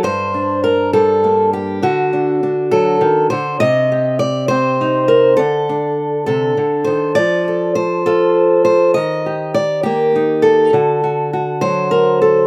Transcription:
0.03 G2 C5
0.34 D4
0.64 A#4
0.93 G3 A4
1.24 A#3
1.53 G4
1.82 D3 F#4
2.13 D4
2.43 D4
2.71 F#3 A4
3.01 D#3
3.30 D3 C5
3.60 C3 D#5
3.92 G4
4.19 D5
4.48 C4 C5
4.81 D#4
5.08 A#4
5.37 D3 A4
5.69 D4
6.26 C3 A4
6.57 D3
6.84 D#3 C5
7.15 F3 D5
7.48 A4
7.75 C5
8.06 F4 A4
8.65 C5
8.94 D#3 D#5
9.26 G4
9.54 D5
9.83 A#3 G4
10.16 D#4
10.42 A4
10.73 D3 F#4
11.04 F#4
11.33 F#4
11.61 F#3 C5
11.91 A#4
12.22 A4

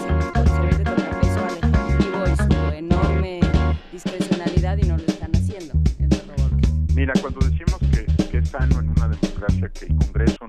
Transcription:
Already playing: F#3 A#3 C#4 F4
0.09 D#2 F#3
0.20 muted clean electric guitar stroke, closed hi-hat
0.35 C#2 A#3, snare, closed hi-hat
0.46 D#2 F#3 A#3 C#4 F4, kick, closed hi-hat
0.71 D#2, muted clean electric guitar stroke, kick, closed hi-hat
0.85 F#3 A#3 C#4 F4, snare, closed hi-hat
0.97 F#3, snare
1.11 muted clean electric guitar stroke, muted fingered electric bass stroke, closed hi-hat
1.23 F#2, kick, closed hi-hat
1.37 G#3, snare, closed hi-hat
1.48 muted clean electric guitar stroke, closed hi-hat
1.63 D#2 A#3, closed hi-hat
1.73 F#3 G#3 A#3 C#4 F4, kick, open hi-hat
1.89 C#2, closed hi-hat
2.00 snare
2.14 F#3, closed hi-hat
2.25 C#2, muted clean electric guitar stroke, snare, closed hi-hat
2.39 C#2 G#3, closed hi-hat
2.50 D#2 F#3 A#3 C#4 F4, kick, snare, crash
2.90 D#2 F3 A#3 C#4 F4, kick, snare
2.96 F#3
3.01 D#2 F3 A#3 C#4 F4, kick, snare
3.07 F#3
3.41 D#2 F#3 A#3 C#4 F4, kick, snare
3.52 D#2 F#3 A#3 C#4 F4, kick, snare, crash
4.05 snare
4.20 snare
4.31 snare
4.46 snare
4.57 D#2, kick, closed hi-hat
4.82 D#2, kick, closed hi-hat
4.97 snare
5.08 snare, closed hi-hat
5.23 muted fingered electric bass stroke
5.34 F#2, kick, closed hi-hat
5.49 snare
5.60 closed hi-hat
5.74 D#2
5.86 kick, closed hi-hat
6.00 C#2
6.11 snare, closed hi-hat
6.37 C#2, snare, closed hi-hat
6.52 C#2
6.63 D#2, kick, closed hi-hat
6.89 D#2, closed hi-hat
7.15 snare, closed hi-hat
7.29 muted fingered electric bass stroke
7.41 D#2, kick, closed hi-hat
7.67 kick, closed hi-hat
7.81 C#2, snare
7.93 kick, closed hi-hat
8.07 D#2, snare
8.19 muted fingered electric bass stroke, snare, closed hi-hat
8.33 D#2
8.45 closed hi-hat
8.59 C#2, snare
8.71 D#2, kick, closed hi-hat
8.97 D#2, kick, closed hi-hat
9.12 snare
9.23 snare, closed hi-hat
9.37 muted fingered electric bass stroke
9.49 F#2, kick, closed hi-hat
9.75 closed hi-hat
9.89 D#2
10.01 kick, closed hi-hat
10.15 C#2
10.27 snare, closed hi-hat

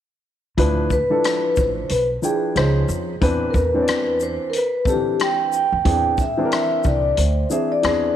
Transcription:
0.57 D2 F3 D4 E4 B4, kick, closed hi-hat
0.90 B4, kick, shaker
1.10 F3 D4 E4 A4
1.24 cross-stick, closed hi-hat
1.52 B4
1.57 A1 C5, kick, shaker
1.89 B1 B4, closed hi-hat
2.22 F3 D4 E4 G#4 G5, shaker
2.55 C#2 F3 C#4 D#4 C5, cross-stick, closed hi-hat
2.88 F2, shaker
3.21 E2 E3 C4 D4 B4, kick, closed hi-hat
3.50 E2 A#4, kick
3.55 B4, shaker
3.74 E3 C4 D4 C#5
3.82 D5
3.88 cross-stick, closed hi-hat
4.20 C5, shaker
4.50 A#4, closed hi-hat
4.57 B4
4.85 D3 C4 D4 A4, kick, shaker
4.89 E3 G4
5.19 G5, cross-stick, closed hi-hat
5.53 G5, shaker
5.72 F2
5.85 E2 E3 C4 D4 G#4, kick, closed hi-hat
6.18 E5, kick, shaker
6.37 E3 C4 D4 G#4
6.45 A#4
6.52 E5, cross-stick, closed hi-hat
6.84 C2 D5, kick, shaker
7.17 D2 C5, closed hi-hat
7.50 E3 C4 D4 G#4 E5, shaker
7.72 D5
7.83 E2 E3 C4 D4 G#4, cross-stick, closed hi-hat

